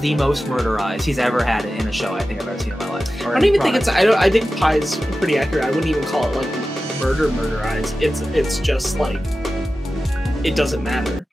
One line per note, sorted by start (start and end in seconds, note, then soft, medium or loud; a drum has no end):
0.00 0.28 D3 medium
0.00 0.29 G3 medium
0.00 0.29 B3 medium
0.00 0.30 C4 medium
0.00 0.30 E4 loud
0.00 0.61 F#4 loud
0.00 riser medium
0.09 0.36 A3 medium
0.09 0.36 C4 medium
0.09 0.36 D4 medium
0.09 0.36 G4 medium
0.09 0.36 C5 loud
0.19 0.59 B4 medium
0.19 kick loud
0.19 snare medium
0.19 closed hi-hat medium
0.28 0.56 D3 medium
0.28 0.56 G3 medium
0.28 0.57 B3 medium
0.28 0.57 C4 medium
0.28 0.57 E4 medium
0.39 0.57 A3 medium
0.39 0.57 C4 medium
0.39 0.57 D4 medium
0.39 0.57 G4 medium
0.39 0.57 C5 loud
0.39 closed hi-hat soft
0.42 closed hi-hat medium
0.45 closed hi-hat medium
0.57 1.16 D3 medium
0.57 1.17 F#3 medium
0.57 1.17 A3 medium
0.57 1.17 C#4 medium
0.57 kick loud
0.57 snare medium
0.57 closed hi-hat medium
0.61 1.18 E4 medium
0.79 1.02 A3 medium
0.79 1.02 D4 medium
0.79 1.02 E4 medium
0.79 1.02 F#4 medium
0.79 1.02 D5 medium
0.79 snare medium
0.79 closed hi-hat medium
0.99 kick loud
0.99 snare medium
0.99 closed hi-hat medium
1.18 1.27 D3 medium
1.18 1.27 F#3 medium
1.18 1.37 A3 medium
1.18 1.27 A3 medium
1.18 1.28 C#4 medium
1.18 1.37 D4 medium
1.18 1.37 E4 medium
1.18 1.37 F#4 medium
1.18 1.28 F#4 medium
1.18 1.26 A4 medium
1.18 1.37 C#5 medium
1.18 snare medium
1.18 closed hi-hat soft
1.23 closed hi-hat medium
1.26 1.36 A4 medium
1.26 closed hi-hat medium
1.37 1.97 D3 medium
1.37 1.97 F#3 medium
1.37 1.98 A3 medium
1.37 1.54 A3 medium
1.37 1.98 C#4 medium
1.37 1.54 D4 medium
1.37 1.54 E4 medium
1.37 1.99 E4 medium
1.37 1.54 F#4 medium
1.37 1.54 C#5 loud
1.37 kick medium
1.37 snare medium
1.37 closed hi-hat medium
1.60 1.82 A3 medium
1.60 1.82 D4 medium
1.60 1.82 E4 medium
1.60 1.82 F#4 medium
1.60 1.82 D5 medium
1.60 snare medium
1.60 closed hi-hat medium
1.80 kick loud
1.80 snare medium
1.80 closed hi-hat medium
1.99 2.07 C#3 medium
1.99 2.08 F#3 medium
1.99 2.18 A#3 medium
1.99 2.08 A#3 medium
1.99 2.18 C#4 medium
1.99 2.08 C#4 medium
1.99 2.18 E4 medium
1.99 2.18 F#4 medium
1.99 2.09 F#4 medium
1.99 2.07 A#4 medium
1.99 2.18 C#5 medium
1.99 snare medium
1.99 closed hi-hat soft
2.03 closed hi-hat medium
2.07 2.17 A#4 medium
2.07 closed hi-hat medium
2.18 2.77 C#3 medium
2.18 2.78 F#3 medium
2.18 2.78 A#3 medium
2.18 2.34 A#3 medium
2.18 2.34 C#4 medium
2.18 2.79 C#4 medium
2.18 2.34 E4 medium
2.18 2.79 E4 medium
2.18 2.34 F#4 medium
2.18 kick loud
2.18 snare medium
2.18 closed hi-hat medium
2.40 2.63 A#3 medium
2.40 2.63 C#4 medium
2.40 2.63 E4 medium
2.40 2.63 F#4 medium
2.40 2.63 C#5 medium
2.40 snare medium
2.40 closed hi-hat medium
2.60 kick loud
2.60 snare medium
2.60 closed hi-hat medium
2.71 high woodblock medium
2.79 2.88 C#3 medium
2.79 2.88 F#3 medium
2.79 2.98 A#3 medium
2.79 2.88 A#3 medium
2.79 2.98 C#4 medium
2.79 2.89 C#4 medium
2.79 2.98 E4 medium
2.79 2.98 F#4 medium
2.79 2.89 F#4 medium
2.79 2.87 A#4 medium
2.79 2.98 C#5 loud
2.79 snare medium
2.79 closed hi-hat soft
2.84 closed hi-hat medium
2.87 2.97 A#4 medium
2.87 closed hi-hat medium
2.98 3.58 C#3 medium
2.98 3.58 F#3 medium
2.98 3.59 A#3 medium
2.98 3.59 C#4 medium
2.98 3.60 E4 loud
2.98 kick medium
2.98 snare medium
2.98 closed hi-hat medium
3.20 3.43 A#3 medium
3.20 3.43 C#4 medium
3.20 3.43 E4 medium
3.20 3.43 F#4 medium
3.20 3.43 C#5 medium
3.20 snare medium
3.20 closed hi-hat medium
3.41 kick loud
3.41 snare medium
3.41 closed hi-hat medium
3.60 3.69 C#3 medium
3.60 3.69 F#3 medium
3.60 3.79 A#3 medium
3.60 3.69 A#3 medium
3.60 3.79 C#4 medium
3.60 3.69 C#4 medium
3.60 3.79 E4 medium
3.60 3.79 F#4 medium
3.60 3.70 F#4 loud
3.60 3.68 A#4 medium
3.60 3.79 C#5 medium
3.60 snare medium
3.60 closed hi-hat soft
3.64 closed hi-hat medium
3.67 closed hi-hat medium
3.67 high woodblock medium
3.72 3.78 A#4 medium
3.79 4.18 D3 medium
3.79 4.19 F#3 medium
3.79 3.95 A3 medium
3.79 4.20 A3 medium
3.79 4.20 C#4 medium
3.79 3.95 D4 medium
3.79 3.95 E4 medium
3.79 3.95 F#4 medium
3.79 3.88 A4 medium
3.79 3.95 C#5 loud
3.79 kick loud
3.79 snare medium
3.79 closed hi-hat medium
3.83 4.21 E4 loud
3.91 3.98 A4 medium
3.91 snare medium
4.01 4.20 A3 medium
4.01 4.20 D4 medium
4.01 4.20 E4 medium
4.01 4.20 F#4 medium
4.01 4.20 D5 medium
4.01 snare medium
4.01 closed hi-hat medium
4.12 snare medium
4.19 4.58 D3 medium
4.19 4.59 F#3 medium
4.19 4.36 A3 medium
4.19 4.60 A3 medium
4.19 4.61 C#4 medium
4.19 4.36 D4 medium
4.19 4.36 E4 medium
4.19 4.61 E4 loud
4.19 4.28 A4 medium
4.19 kick loud
4.19 snare medium
4.19 closed hi-hat medium
4.32 4.38 A4 medium
4.32 snare medium
4.41 4.60 A3 medium
4.41 4.60 D4 medium
4.41 4.60 E4 medium
4.41 4.60 F#4 medium
4.41 4.60 D5 medium
4.41 snare loud
4.41 closed hi-hat soft
4.45 closed hi-hat medium
4.48 snare medium
4.48 closed hi-hat medium
4.60 4.99 D3 medium
4.60 5.00 F#3 medium
4.60 4.76 A3 loud
4.60 5.00 A3 medium
4.60 5.01 C#4 medium
4.60 4.76 D4 medium
4.60 4.76 E4 medium
4.60 4.76 F#4 medium
4.60 4.68 A4 medium
4.60 4.76 C#5 loud
4.60 kick loud
4.60 snare medium
4.60 closed hi-hat medium
4.64 5.01 E4 loud
4.72 4.78 A4 medium
4.72 snare medium
4.82 5.00 A3 medium
4.82 5.00 D4 medium
4.82 5.00 E4 medium
4.82 5.00 F#4 medium
4.82 5.00 D5 medium
4.82 snare loud
4.82 closed hi-hat medium
4.92 snare medium
5.00 5.39 D3 loud
5.00 5.40 F#3 medium
5.00 5.16 A3 loud
5.00 5.41 A3 medium
5.00 5.41 C#4 medium
5.00 5.16 D4 medium
5.00 5.16 E4 medium
5.00 5.42 E4 loud
5.00 5.16 F#4 medium
5.00 5.08 A4 medium
5.00 5.16 C#5 loud
5.00 kick loud
5.00 snare loud
5.00 closed hi-hat medium
5.12 5.19 A4 medium
5.12 snare medium
5.22 5.41 A3 medium
5.22 5.41 D4 medium
5.22 5.41 E4 medium
5.22 5.41 F#4 medium
5.22 5.41 D5 medium
5.22 snare loud
5.22 closed hi-hat medium
5.26 closed hi-hat medium
5.29 snare medium
5.29 closed hi-hat medium
5.40 5.59 D3 medium
5.40 5.60 F#3 medium
5.40 5.61 A3 medium
5.40 5.61 C4 medium
5.40 5.62 E4 loud
5.40 5.49 A4 medium
5.40 kick loud
5.40 snare loud
5.40 closed hi-hat medium
5.52 5.59 A4 medium
5.52 snare medium
5.60 5.79 D3 medium
5.60 5.80 F#3 medium
5.60 5.76 A3 loud
5.60 5.81 A3 medium
5.60 5.81 C4 medium
5.60 5.76 D4 medium
5.60 5.76 E4 medium
5.60 5.82 E4 loud
5.60 5.76 F#4 medium
5.60 5.69 A4 medium
5.60 5.76 C5 loud
5.60 snare loud
5.60 closed hi-hat medium
5.72 5.79 A4 medium
5.72 snare medium
5.80 5.99 D3 medium
5.80 6.00 F#3 medium
5.80 6.01 A3 medium
5.80 5.97 A3 loud
5.80 6.01 C4 medium
5.80 5.97 D4 medium
5.80 6.02 E4 loud
5.80 5.89 A4 medium
5.80 kick loud
5.80 snare loud
5.80 closed hi-hat medium
5.93 5.99 A4 medium
5.93 snare medium
5.93 high woodblock medium
6.00 6.19 D3 loud
6.00 6.20 F#3 medium
6.00 6.21 A3 medium
6.00 6.17 A3 loud
6.00 6.22 C4 medium
6.00 6.17 D4 medium
6.00 6.17 E4 medium
6.00 6.22 E4 loud
6.00 6.17 F#4 loud
6.00 6.09 A4 loud
6.00 6.17 C5 loud
6.00 snare loud
6.00 closed hi-hat soft
6.06 closed hi-hat medium
6.09 6.19 A4 medium
6.09 snare medium
6.09 closed hi-hat medium
6.21 6.39 D3 loud
6.21 6.40 F#3 medium
6.21 6.41 A3 medium
6.21 6.42 C4 medium
6.21 6.30 A4 medium
6.21 kick loud
6.21 snare loud
6.21 closed hi-hat medium
6.21 reverse cymbal medium
6.25 6.42 E4 loud
6.33 6.39 A4 medium
6.33 snare loud
6.41 6.60 D3 loud
6.41 6.61 F#3 medium
6.41 6.61 A3 medium
6.41 6.57 A3 loud
6.41 6.62 C4 medium
6.41 6.57 D4 loud
6.41 6.57 E4 loud
6.41 6.57 F#4 medium
6.41 6.50 A4 loud
6.41 6.57 C5 loud
6.41 snare loud
6.41 closed hi-hat medium
6.45 6.62 E4 loud
6.53 6.59 A4 medium
6.53 snare loud
6.63 snare medium
6.76 snare medium
6.90 snare loud
7.03 7.21 D1 loud
7.03 7.17 A3 loud
7.03 7.08 C#4 medium
7.03 7.17 D4 medium
7.03 7.17 E4 medium
7.03 7.17 F#4 medium
7.03 7.17 C#5 loud
7.03 kick loud
7.03 closed hi-hat medium
7.03 crash loud
7.03 downlifter medium
7.14 7.18 E4 medium
7.23 7.62 D1 loud
7.23 7.46 A3 medium
7.23 7.46 D4 medium
7.23 7.26 E4 medium
7.23 7.46 E4 medium
7.23 7.46 F#4 medium
7.23 7.46 D5 medium
7.23 closed hi-hat medium
7.34 7.38 D4 medium
7.44 7.46 C#4 medium
7.44 closed hi-hat medium
7.54 7.61 D4 medium
7.64 7.82 D1 loud
7.64 7.81 A3 medium
7.64 7.68 C#4 loud
7.64 7.81 D4 medium
7.64 7.81 E4 medium
7.64 7.81 F#4 medium
7.64 7.70 A4 medium
7.64 7.81 C#5 loud
7.64 closed hi-hat soft
7.67 closed hi-hat medium
7.70 7.81 C#4 medium
7.70 7.80 A4 medium
7.70 closed hi-hat medium
7.84 8.02 D1 medium
7.84 8.02 A3 medium
7.84 8.02 D4 medium
7.84 8.02 E4 medium
7.84 8.02 F#4 medium
7.84 7.88 A4 medium
7.84 8.02 D5 loud
7.84 snare loud
7.84 closed hi-hat medium
7.94 7.97 E4 medium
8.04 8.32 D2 loud
8.04 8.32 A3 medium
8.04 8.32 D4 medium
8.04 8.07 E4 medium
8.04 8.32 E4 medium
8.04 8.32 F#4 medium
8.04 8.32 C#5 medium
8.04 closed hi-hat medium
8.14 8.19 D4 medium
8.24 8.27 C#4 medium
8.24 closed hi-hat medium
8.34 8.62 F#1 loud
8.34 8.62 G3 medium
8.34 8.62 C#4 medium
8.34 8.41 D4 medium
8.34 8.62 E4 medium
8.34 8.62 F#4 medium
8.34 8.62 A#4 loud
8.44 8.49 C#4 loud
8.44 8.51 A#4 medium
8.44 closed hi-hat medium
8.44 open hi-hat loud
8.51 8.59 F#4 medium
8.51 8.61 A#4 medium
8.51 closed hi-hat medium
8.64 8.82 F#1 loud
8.64 8.69 C#4 medium
8.64 8.79 A#4 loud
8.64 kick loud
8.64 closed hi-hat medium
8.75 8.79 F#4 medium
8.84 9.23 F#1 loud
8.84 9.07 G3 medium
8.84 9.07 C#4 medium
8.84 9.07 E4 medium
8.84 9.07 F#4 medium
8.84 8.87 F#4 medium
8.84 9.07 C#5 medium
8.84 snare medium
8.84 closed hi-hat medium
8.95 8.99 E4 medium
8.95 9.01 A#4 medium
9.04 9.07 C#4 medium
9.04 9.11 A#4 medium
9.04 closed hi-hat medium
9.15 9.22 E4 medium
9.15 high woodblock medium
9.25 9.43 F#1 loud
9.25 9.43 G3 medium
9.25 9.29 C#4 loud
9.25 9.43 C#4 medium
9.25 9.43 E4 medium
9.25 9.81 E4 loud
9.25 9.43 F#4 medium
9.25 9.43 A#4 loud
9.25 kick medium
9.25 closed hi-hat medium
9.28 closed hi-hat medium
9.31 9.42 C#4 medium
9.31 closed hi-hat medium
9.45 9.63 F#1 loud
9.45 9.63 G3 medium
9.45 9.63 C#4 medium
9.45 9.63 E4 medium
9.45 9.63 F#4 medium
9.45 9.50 A#4 medium
9.45 9.63 C#5 loud
9.45 snare loud
9.45 closed hi-hat medium
9.55 9.58 F#4 medium
9.65 9.94 F#1 loud
9.65 9.68 F#4 medium
9.65 kick medium
9.65 closed hi-hat medium
9.75 9.80 E4 medium
9.85 9.88 C#4 medium
9.85 closed hi-hat medium
9.96 10.23 F#1 loud
9.96 10.23 G3 medium
9.96 10.23 C#4 medium
9.96 10.23 E4 medium
9.96 10.02 E4 medium
9.96 10.23 F#4 medium
9.96 10.23 A#4 loud
10.05 10.10 C#4 loud
10.05 10.30 C#4 loud
10.05 kick loud
10.05 closed hi-hat medium
10.05 open hi-hat loud
10.12 10.20 F#4 medium
10.12 closed hi-hat medium
10.12 high woodblock medium
10.25 10.44 B1 loud
10.25 10.40 A3 loud
10.25 10.30 B3 medium
10.25 10.40 C#4 medium
10.25 10.40 D4 medium
10.25 10.40 F#4 medium
10.25 10.40 B4 loud
10.25 kick loud
10.25 closed hi-hat medium
10.36 10.40 D4 medium
10.46 10.84 B1 loud
10.46 10.68 A3 medium
10.46 10.68 C#4 medium
10.46 10.68 D4 medium
10.46 10.48 D4 medium
10.46 10.68 F#4 medium
10.46 10.68 C#5 medium
10.46 closed hi-hat medium
10.56 10.60 C#4 medium
10.66 10.69 B3 medium
10.66 closed hi-hat medium
10.76 10.83 C#4 medium
10.86 11.04 B1 loud
10.86 11.04 A3 medium
10.86 10.91 B3 loud
10.86 11.04 C#4 medium
10.86 11.04 D4 medium
10.86 11.04 F#4 medium
10.86 10.93 A4 loud
10.86 11.04 B4 loud
10.86 closed hi-hat soft
10.89 closed hi-hat medium
10.92 closed hi-hat medium
10.97 11.03 B3 medium
10.97 11.03 A4 medium
11.06 11.19 B1 loud
11.06 11.19 A3 medium
11.06 11.19 C#4 medium
11.06 11.19 D4 medium
11.06 11.19 F#4 medium
11.06 11.11 A4 medium
11.06 11.19 C#5 loud
11.06 snare loud
11.06 closed hi-hat medium